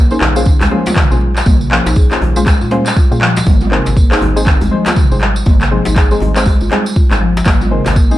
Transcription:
Already playing: A#1
0.11 A#3 C#4 D#4 F4 G#4 C5, tambourine
0.21 A#1, clap, djembe tone, high conga, low conga
0.36 A#3 C#4 F4 G#4 C5, tambourine
0.45 kick, tambourine, low conga
0.61 A#1 G#3, clap, tambourine, high conga, djembe bass
0.71 F3 A#3 C#4 F4 G#4 C5
0.86 F4, mid tom, tambourine, djembe slap
0.96 kick, clap, tambourine, low conga
1.11 A#1 A#3 C#4 F4 G#4 C5, tambourine, high conga
1.21 high conga
1.36 clap, tambourine
1.46 A#1 A#3, kick, mid tom, tambourine, djembe tone, high conga
1.61 tambourine
1.71 F3 A#3 C#4 F4 G#4 C5, clap
1.86 A#1 D#4, tambourine, djembe slap, djembe tone
1.96 G#4, kick, tambourine
2.11 A#3 C#4 F4 G#4 C5, clap, tambourine
2.21 A#1, high conga, djembe tone, low conga
2.36 G#3 A#3 C#4 F4 G#4 C5, tambourine
2.46 kick, clap, tambourine, djembe bass
2.61 A#2 F4, tambourine
2.71 A#3 C#4 F4 G#4 C5, djembe slap, high conga
2.86 clap, tambourine
2.96 F4, kick, tambourine
3.11 A#2 A#3 C#4 F4 G#4 C5, tambourine, high conga
3.21 F3, clap
3.36 tambourine, djembe slap, high conga
3.46 G#1 A#3, kick, mid tom, tambourine, high conga, djembe tone
3.60 F4, mid tom, tambourine
3.71 G#3 C4 D#4 G#4 A#4 C5, clap
3.86 G#1, tambourine, djembe slap, djembe tone, low conga
3.97 A#3, kick, tambourine
4.11 G#3 C4 D#4 G#4 C5, clap, tambourine
4.21 G#1, djembe tone, high conga, low conga
4.36 G#3 C4 D#4 G#4 C5, tambourine
4.46 kick, clap, tambourine, low conga
4.61 G#1 G#3, tambourine, high conga, djembe bass
4.71 F3 G#3 C4 D#4 G#4 C5
4.86 F4, clap, mid tom, tambourine, djembe slap
4.96 kick, tambourine, low conga
5.11 G#1 G#3 C4 D#4 G#4 C5, tambourine, high conga
5.21 clap, high conga
5.36 tambourine
5.46 G#1 A#3, kick, mid tom, tambourine, high conga, djembe tone
5.61 clap, tambourine
5.71 F3 G#3 C4 D#4 G#4 C5
5.85 G#1 D#4, tambourine, djembe slap, djembe tone
5.96 G#4, kick, clap, tambourine
6.11 G#3 C4 D#4 G#4 C5, tambourine
6.20 G#1, djembe tone, high conga, low conga
6.36 G#3 C4 D#4 G#4 C5, clap, tambourine
6.46 kick, tambourine, djembe bass
6.61 G#1 F4, tambourine
6.71 G#3 C4 D#4 G#4 C5, clap, djembe slap, high conga
6.86 tambourine
6.96 F4, kick, tambourine
7.11 G#1 G#3 C4 D#4 G#4 C5, clap, tambourine, high conga
7.21 F3
7.37 tambourine, djembe slap
7.45 G#1 A#3, kick, clap, mid tom, tambourine, djembe tone, high conga
7.61 F4, mid tom, tambourine
7.71 G#3 C4 D#4 G#4 A#4 C5
7.86 G#1, clap, tambourine, djembe slap, djembe tone, low conga
7.96 A#3, kick, tambourine
8.11 G#3 C4 D#4 G#4 C5, tambourine

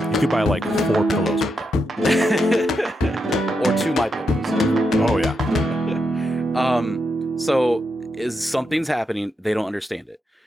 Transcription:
Already playing: E3 G#3 B3 G#4
0.00 E3 G#3 B3 E4
0.14 cajon slap, clap
0.30 G#3 B3
0.46 muted nylon-string guitar stroke, cajon bass
0.64 G#3 B3 E4 G#4
0.69 G#3 B3 E4 G#4
0.73 G#3 B3 E4 G#4
0.78 E3 G#3 B3 E4 G#4, cajon slap, clap
0.95 B3 E4 G#4
1.10 E3 G#3 B3 E4 G#4, cajon slap, clap
1.26 B3 E4 G#4, clap
1.41 muted nylon-string guitar stroke, cajon slap, clap
1.73 muted nylon-string guitar stroke, cajon bass
1.97 A3 C4 F4 A4
2.01 A3 C4 F4 A4, cajon slap
2.06 F3 A3 C4 F4 A4, clap
2.21 C4 F4 A4
2.37 F3 A3 C4 F4 A4, clap
2.53 C4 F4 A4, clap
2.69 muted nylon-string guitar stroke, cajon slap, clap
3.01 G2 B2 D3 G3 B3 G4, muted nylon-string guitar stroke, cajon bass, cajon slap
3.17 D3 G3 B3 G4
3.23 G3 D4 G4 B4
3.28 G3 D4 G4 B4
3.33 G3 D4 G4 B4, muted nylon-string guitar stroke, cajon slap, clap
3.48 D3 G3 B3 D4 G4 B4, clap
3.64 G2 B2 D3 G3 B3 D4 G4 B4, cajon slap, clap
3.80 D3 G3 B3 D4 G4 B4, clap
3.96 muted nylon-string guitar stroke, cajon slap, clap
4.12 D3 G3 B3 G4
4.27 A2 C3 E3 B3 C4 E4, muted nylon-string guitar stroke, cajon bass
4.43 E3 A3 B3 C4 E4, cajon slap
4.48 E3 A3 C4 B4
4.52 E3 A3 E4 B4
4.56 A2 E3 C4 E4 B4, muted nylon-string guitar stroke
4.60 A3 C4 E4 B4, cajon slap, clap
4.75 E3 A3 B3 C4 E4 B4
4.91 A2 C3 E3 A3 B3 C4 E4 B4, cajon slap, clap
5.07 E3 A3 B3 C4 E4 B4, cajon bass, clap
5.23 muted nylon-string guitar stroke, cajon bass, clap
5.39 B2 E3 G#3 B3 C4 E4, cajon bass
5.43 B2 E3 G#3 B3 E4 G#4
5.47 B2 E3 G#3 B3 E4
5.51 E3 G#3 B3 E4 G#4
5.55 E2 B2 E3 G#3 B3 E4 G#4, cajon bass, clap

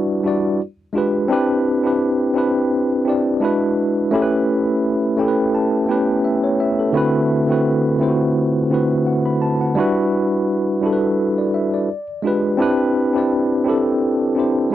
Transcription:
Already playing: G3 D4 E4 F#4 B4 D5
0.23 G3 D4 E4 F#4
0.28 D5
0.93 G#3 D4 F4 G4
0.98 B4
1.28 C4 D4 E4 G4
1.33 B4
1.83 C4 D4 E4 G4
1.87 B4
2.34 C4 D4 E4 G4
2.38 B4
3.05 C4 D4 E4 G4
3.09 D5
3.40 G#3 D4 E4 F#4
3.45 B4
4.11 A3 C#4 E4 G4
4.15 A4
4.22 B4
5.17 A3 C#4 E4 G4 G5
5.21 A4
5.28 B4
5.55 A5
5.87 A3 B3 E4 G4 G5
5.91 C#4 B4
6.25 E5
6.44 C#5
6.60 E5
6.79 A4
6.93 D3 A3 C4 E4 F#4
6.97 B4
7.47 D3 A3 C4 E4 F#4
7.52 B4
7.98 D3 A3 C4 E4 F4
8.03 C5
8.09 F#4
8.70 D3 A3 C4 E4 F#4
8.74 B4
9.07 F#5
9.26 B5
9.42 A5
9.61 F#5
9.75 G3 D4 E4 F#4
9.80 B4
10.81 G3 D4 E4 F#4
10.86 A4
10.93 B4
11.38 D5
11.54 E5
11.74 D5
12.22 G#3 D4 F4 G4
12.27 B4
12.57 C4 D4 E4 G4
12.62 B4
13.13 C4 D4 E4 G4
13.18 D5
13.64 C4 D4 E4 G4
13.69 A4
14.35 C4 D4 E4 G4
14.40 C5
14.70 G#3

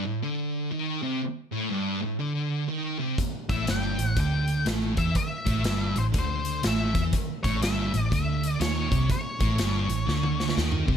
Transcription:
0.04 A2
0.23 D3
0.71 D#3
1.03 C3
1.52 A2
1.70 G2
2.01 A2
2.20 D3
2.68 D#3
2.99 C3
3.18 kick, closed hi-hat
3.49 A1 A2 E5, kick, closed hi-hat
3.66 G1 G2, snare, closed hi-hat
3.71 G5
3.98 A1 A2, closed hi-hat
4.08 F#5
4.17 D2 D3 G5, kick, closed hi-hat
4.48 closed hi-hat
4.66 A1 A2, snare, closed hi-hat
4.96 E2 E3 E5, kick, closed hi-hat
5.15 E5, kick, closed hi-hat
5.45 A1 A2, kick, closed hi-hat
5.64 G1 G2, snare, closed hi-hat
5.96 A1 A2 C5, closed hi-hat
6.14 D2 D3, kick, closed hi-hat
6.19 C5
6.45 closed hi-hat
6.63 A1 A2 E5, snare, closed hi-hat
6.95 E2 E3, kick, closed hi-hat
7.13 kick, closed hi-hat
7.43 A1 A2 C#5, kick, closed hi-hat
7.61 G1 G2 E5, snare, closed hi-hat
7.93 A1 A2, closed hi-hat
8.11 D2 D3 E5, kick, closed hi-hat
8.43 closed hi-hat
8.60 D#2 D#3 C#5, snare, closed hi-hat
8.90 C2 C3, kick, closed hi-hat
9.10 C#5, kick, closed hi-hat
9.39 A1 A2, kick, closed hi-hat
9.57 G1 G2, snare, closed hi-hat
9.88 A1 A2, closed hi-hat
10.06 D2 D3, snare
10.23 high tom
10.40 snare
10.49 snare
10.55 D#2 D#3, snare
10.72 mid tom
10.87 C2 C3, kick

